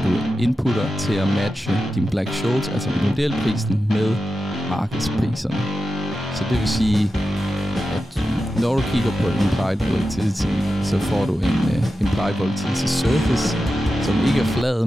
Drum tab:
CC |----------------|----------------|----------------|----------------|
RD |----------------|----------------|----------------|----------------|
HH |----------------|----------------|----------------|----------------|
SD |----------------|----------------|----------------|----------------|
BD |----------------|----------------|----------------|----------------|

CC |----------------|----------------|----------------|----------------|
RD |----------------|----------------|----------------|----------------|
HH |o-o-o-o-o-o-o-o-|o-o-o-o-o-o-o-o-|o-o-o-o-o-o-o-o-|o-o-o-o---------|
SD |----oo------o---|----o-------o---|----o-------o---|----o-----------|
BD |o-----o---------|o-----o---------|o-----o---------|o-----o---------|

CC |x---------------|
RD |--x-x-x-x-x-x-x-|
HH |----------------|
SD |---oo-------o---|
BD |o-o---o-o-------|